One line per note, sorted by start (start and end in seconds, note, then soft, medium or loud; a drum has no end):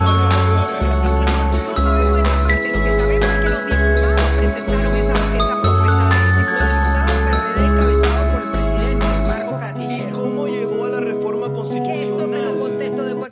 0.00 1.72 F#1 medium
0.00 0.62 F#2 loud
0.00 1.73 F#2 medium
0.00 0.06 F#3 loud
0.00 0.31 F#3 medium
0.00 0.06 A3 medium
0.00 0.06 C#4 medium
0.00 0.33 C#4 medium
0.00 0.32 F#4 medium
0.00 0.07 A4 medium
0.00 0.32 A4 medium
0.00 1.73 A4 medium
0.00 1.77 B4 medium
0.00 0.32 C#5 loud
0.00 5.59 C#5 medium
0.00 0.07 D#5 loud
0.00 1.73 F#5 medium
0.00 1.74 C#6 medium
0.06 0.28 F#3 medium
0.06 0.28 A3 medium
0.06 0.28 C#4 medium
0.06 0.28 A4 medium
0.06 0.28 D#5 loud
0.06 1.00 C#6 medium
0.06 tambourine medium
0.31 0.53 F#3 medium
0.31 0.56 F#3 medium
0.31 0.53 A3 medium
0.31 0.53 C#4 medium
0.31 0.57 C#4 medium
0.31 0.56 F#4 medium
0.31 0.53 A4 medium
0.31 0.55 A4 medium
0.31 0.53 C#5 medium
0.31 clap medium
0.31 tambourine medium
0.43 tambourine medium
0.55 0.77 F#3 medium
0.55 0.77 A3 medium
0.55 0.77 C#4 medium
0.55 0.79 C#4 soft
0.55 0.80 F#4 soft
0.55 0.80 A4 medium
0.55 0.77 A4 medium
0.55 0.77 E5 medium
0.55 tambourine soft
0.68 tambourine soft
0.78 1.59 C#2 medium
0.78 1.01 F#3 medium
0.78 1.27 F#3 medium
0.78 1.01 A3 medium
0.78 1.01 C#4 medium
0.78 1.28 C#4 medium
0.78 1.28 F#4 medium
0.78 1.01 A4 medium
0.78 1.29 A4 medium
0.78 1.01 C#5 loud
0.93 tambourine soft
1.03 1.25 F#3 medium
1.03 1.25 A3 medium
1.03 1.25 C#4 medium
1.03 1.26 A4 medium
1.03 1.26 C#5 medium
1.03 tambourine medium
1.26 1.49 F#3 medium
1.26 1.52 F#3 medium
1.26 1.49 A3 medium
1.26 1.49 C#4 medium
1.26 1.53 C#4 medium
1.26 1.52 F#4 medium
1.26 1.50 A4 medium
1.26 1.51 A4 medium
1.26 1.50 C#5 loud
1.26 clap medium
1.26 tambourine medium
1.51 1.73 F#3 medium
1.51 1.74 A3 medium
1.51 1.73 C#4 medium
1.51 1.77 C#4 soft
1.51 1.77 F#4 soft
1.51 1.77 A4 medium
1.51 1.74 A4 medium
1.51 1.74 C#5 medium
1.51 tambourine medium
1.65 tambourine soft
1.76 3.66 C#2 medium
1.76 2.56 C#2 loud
1.76 2.25 C#3 medium
1.76 3.66 C#3 medium
1.76 1.97 G#3 medium
1.76 2.23 G#3 medium
1.76 2.24 B3 medium
1.76 1.98 C#4 medium
1.76 1.98 E4 medium
1.76 2.25 E4 medium
1.76 5.60 G#4 medium
1.76 2.25 G#4 medium
1.76 1.98 B4 medium
1.76 1.99 C#5 loud
1.76 5.60 E5 medium
1.76 3.69 B5 medium
1.76 2.52 E6 medium
1.76 tambourine soft
1.99 2.21 G#3 medium
1.99 2.22 C#4 medium
1.99 2.22 E4 medium
1.99 2.22 B4 medium
1.99 2.22 C#5 loud
1.99 tambourine medium
2.14 tambourine soft
2.24 2.49 G#3 medium
2.24 2.46 G#3 medium
2.24 2.50 B3 medium
2.24 2.46 C#4 medium
2.24 2.47 E4 medium
2.24 2.49 E4 medium
2.24 2.47 G#4 medium
2.24 2.47 B4 medium
2.24 2.47 C#5 medium
2.24 clap loud
2.24 tambourine medium
2.38 tambourine medium
2.48 2.71 G#3 medium
2.48 2.73 B3 soft
2.48 2.71 C#4 medium
2.48 2.71 E4 medium
2.48 2.73 E4 soft
2.48 2.73 G#4 medium
2.48 2.71 B4 medium
2.48 2.71 E5 medium
2.48 3.25 B6 loud
2.48 tambourine soft
2.62 tambourine soft
2.73 3.53 G#1 medium
2.73 3.22 C#3 medium
2.73 3.21 G#3 medium
2.73 2.95 G#3 medium
2.73 3.22 B3 medium
2.73 2.95 C#4 medium
2.73 3.23 E4 medium
2.73 2.95 E4 medium
2.73 3.23 G#4 medium
2.73 2.96 B4 medium
2.73 2.96 C#5 medium
2.73 tambourine soft
2.87 tambourine soft
2.97 3.19 G#3 medium
2.97 3.19 C#4 medium
2.97 3.19 E4 medium
2.97 3.19 B4 medium
2.97 3.20 C#5 medium
2.97 tambourine medium
3.21 3.43 G#3 medium
3.21 3.46 G#3 medium
3.21 3.47 B3 medium
3.21 3.43 C#4 medium
3.21 3.43 E4 medium
3.21 3.46 E4 medium
3.21 3.45 G#4 medium
3.21 3.44 B4 medium
3.21 3.44 C#5 loud
3.21 3.48 G#6 medium
3.21 clap medium
3.21 tambourine medium
3.46 3.68 G#3 medium
3.46 3.70 B3 soft
3.46 3.68 C#4 medium
3.46 3.68 E4 medium
3.46 3.70 E4 soft
3.46 3.70 G#4 soft
3.46 3.68 B4 medium
3.46 3.68 C#5 medium
3.46 3.71 F#6 medium
3.46 tambourine medium
3.69 5.60 C#2 medium
3.69 4.49 C#2 loud
3.69 5.60 C#3 medium
3.69 4.19 C#3 medium
3.69 3.91 G#3 loud
3.69 4.18 G#3 medium
3.69 4.19 B3 medium
3.69 3.92 C#4 medium
3.69 3.92 E4 medium
3.69 4.19 E4 medium
3.69 4.20 G#4 medium
3.69 3.92 B4 medium
3.69 3.92 C#5 loud
3.69 9.46 C#6 medium
3.69 4.64 G#6 medium
3.69 tambourine soft
3.94 4.16 G#3 medium
3.94 4.16 C#4 medium
3.94 4.16 E4 medium
3.94 4.16 B4 medium
3.94 4.17 E5 loud
3.94 tambourine medium
4.08 tambourine soft
4.18 4.40 G#3 medium
4.18 4.43 G#3 medium
4.18 4.44 B3 medium
4.18 4.40 C#4 medium
4.18 4.41 E4 medium
4.18 4.44 E4 medium
4.18 4.43 G#4 medium
4.18 4.41 B4 medium
4.18 4.41 C#5 medium
4.18 clap loud
4.18 tambourine loud
4.33 tambourine medium
4.42 4.64 G#3 medium
4.42 4.67 B3 soft
4.42 4.64 C#4 medium
4.42 4.65 E4 medium
4.42 4.67 E4 medium
4.42 4.68 G#4 medium
4.42 4.65 B4 medium
4.42 4.65 C#5 loud
4.42 tambourine soft
4.57 tambourine soft
4.67 5.46 G#1 medium
4.67 5.16 C#3 medium
4.67 4.88 G#3 medium
4.67 5.14 G#3 medium
4.67 5.15 B3 loud
4.67 4.89 C#4 medium
4.67 4.89 E4 medium
4.67 5.16 E4 loud
4.67 5.16 G#4 loud
4.67 4.89 B4 medium
4.67 4.89 C#5 loud
4.67 tambourine soft
4.81 tambourine soft
4.91 5.12 G#3 medium
4.91 5.13 C#4 medium
4.91 5.13 E4 medium
4.91 5.13 B4 medium
4.91 5.14 C#5 loud
4.91 tambourine medium
5.14 5.36 G#3 loud
5.14 5.40 G#3 medium
5.14 5.40 B3 medium
5.14 5.37 C#4 loud
5.14 5.37 E4 medium
5.14 5.40 E4 medium
5.14 5.39 G#4 medium
5.14 5.37 B4 loud
5.14 5.37 D#5 loud
5.14 clap loud
5.14 tambourine loud
5.38 5.60 G#3 medium
5.38 5.64 B3 soft
5.38 5.60 C#4 medium
5.38 5.61 E4 medium
5.38 5.64 E4 soft
5.38 5.64 G#4 soft
5.38 5.61 B4 medium
5.38 5.61 C#5 medium
5.38 5.65 D#6 medium
5.38 tambourine medium
5.62 7.52 F#1 medium
5.62 7.52 F#2 medium
5.62 6.42 F#2 loud
5.62 5.84 F#3 medium
5.62 6.11 F#3 medium
5.62 5.85 A3 medium
5.62 5.85 C#4 medium
5.62 6.13 C#4 medium
5.62 6.13 F#4 loud
5.62 5.85 A4 medium
5.62 7.55 A4 medium
5.62 6.13 A4 loud
5.62 9.46 C#5 medium
5.62 5.85 C#5 loud
5.62 7.55 F#5 medium
5.62 5.89 E6 medium
5.62 tambourine soft
5.87 6.09 F#3 medium
5.87 6.09 A3 medium
5.87 6.09 C#4 medium
5.87 6.09 A4 medium
5.87 6.10 C#5 loud
5.87 6.13 F#6 loud
5.87 tambourine medium
6.01 tambourine soft
6.11 6.33 F#3 medium
6.11 6.36 F#3 medium
6.11 6.33 A3 medium
6.11 6.33 C#4 medium
6.11 6.37 C#4 medium
6.11 6.36 F#4 medium
6.11 6.33 A4 medium
6.11 6.35 A4 medium
6.11 6.34 C#5 medium
6.11 6.49 A6 loud
6.11 clap loud
6.11 tambourine loud
6.25 tambourine medium
6.35 6.57 F#3 medium
6.35 6.57 A3 medium
6.35 6.57 C#4 medium
6.35 6.60 C#4 soft
6.35 6.61 F#4 medium
6.35 6.60 A4 medium
6.35 6.58 A4 medium
6.35 6.58 C#5 medium
6.35 tambourine soft
6.48 6.59 G#6 loud
6.48 tambourine soft
6.59 7.38 C#2 medium
6.59 6.81 F#3 medium
6.59 7.06 F#3 medium
6.59 6.81 A3 medium
6.59 6.81 C#4 medium
6.59 7.08 C#4 medium
6.59 7.08 F#4 medium
6.59 6.81 A4 medium
6.59 7.08 A4 medium
6.59 6.82 C#5 medium
6.59 7.35 F#6 loud
6.59 tambourine soft
6.73 tambourine soft
6.84 7.05 F#3 medium
6.84 7.05 A3 medium
6.84 7.06 C#4 medium
6.84 7.06 A4 medium
6.84 7.06 C#5 medium
6.84 tambourine medium
7.07 7.56 F#3 medium
7.07 7.29 F#3 medium
7.07 7.30 A3 medium
7.07 7.30 C#4 medium
7.07 7.56 C#4 medium
7.07 7.57 F#4 medium
7.07 7.30 A4 medium
7.07 7.57 A4 medium
7.07 7.30 C#5 loud
7.07 clap loud
7.07 tambourine loud
7.31 7.53 F#3 medium
7.31 7.53 A3 medium
7.31 7.53 C#4 medium
7.31 7.54 A4 medium
7.31 7.54 D#5 medium
7.31 9.22 E6 medium
7.31 tambourine medium
7.55 9.46 C#2 medium
7.55 8.35 C#2 loud
7.55 9.46 C#3 medium
7.55 8.05 C#3 medium
7.55 7.77 G#3 medium
7.55 8.02 G#3 medium
7.55 7.77 C#4 medium
7.55 8.03 C#4 medium
7.55 7.78 E4 medium
7.55 8.03 E4 medium
7.55 9.48 G#4 medium
7.55 8.04 G#4 medium
7.55 7.78 C#5 medium
7.55 9.48 E5 medium
7.55 7.78 E5 loud
7.68 tambourine soft
7.80 8.02 G#3 loud
7.80 8.02 C#4 medium
7.80 8.02 E4 medium
7.80 8.02 C#5 medium
7.80 8.03 E5 loud
7.80 tambourine medium
7.93 tambourine soft
8.03 8.28 G#3 medium
8.03 8.26 G#3 medium
8.03 8.29 C#4 medium
8.03 8.26 C#4 medium
8.03 8.29 E4 medium
8.03 8.26 E4 medium
8.03 8.27 G#4 medium
8.03 8.26 C#5 medium
8.03 8.26 E5 loud
8.03 clap loud
8.03 tambourine loud
8.17 tambourine medium
8.28 8.50 G#3 medium
8.28 8.50 C#4 medium
8.28 8.53 C#4 soft
8.28 8.50 E4 medium
8.28 8.53 E4 medium
8.28 8.53 G#4 medium
8.28 8.50 C#5 medium
8.28 8.51 E5 loud
8.41 tambourine soft
8.53 9.32 G#1 medium
8.53 9.01 C#3 medium
8.53 8.74 G#3 medium
8.53 9.00 G#3 medium
8.53 8.75 C#4 medium
8.53 9.00 C#4 medium
8.53 8.75 E4 medium
8.53 9.02 E4 medium
8.53 9.02 G#4 medium
8.53 8.75 C#5 medium
8.53 8.75 E5 medium
8.53 tambourine soft
8.77 8.98 G#3 medium
8.77 8.99 C#4 medium
8.77 8.99 E4 medium
8.77 8.99 C#5 medium
8.77 8.99 E5 medium
8.77 tambourine medium
9.01 9.25 G#3 medium
9.01 9.23 G#3 loud
9.01 9.26 C#4 medium
9.01 9.23 C#4 medium
9.01 9.23 E4 loud
9.01 9.27 E4 medium
9.01 9.25 G#4 medium
9.01 9.23 C#5 medium
9.01 9.24 E5 loud
9.01 clap medium
9.01 tambourine medium
9.14 tambourine soft
9.25 9.47 G#3 medium
9.25 9.48 C#4 medium
9.25 9.52 C#4 soft
9.25 9.48 E4 medium
9.25 9.51 E4 soft
9.25 9.50 G#4 medium
9.25 9.48 C#5 medium
9.25 9.48 F#5 medium
9.25 tambourine medium
9.37 tambourine soft
9.50 11.44 C#3 soft
9.75 10.23 B3 soft
9.98 10.70 G#3 soft
10.24 10.96 B3 soft
10.48 11.21 E4 soft
10.71 11.41 G#3 soft
10.97 11.69 B3 soft
11.22 11.42 E4 soft
11.45 13.26 C#3 soft
11.70 12.18 B3 soft
11.94 12.66 G#3 soft
12.19 12.91 B3 soft
12.43 13.15 E4 soft
12.67 13.26 G#3 soft
12.92 13.26 B3 soft
13.17 13.26 E4 soft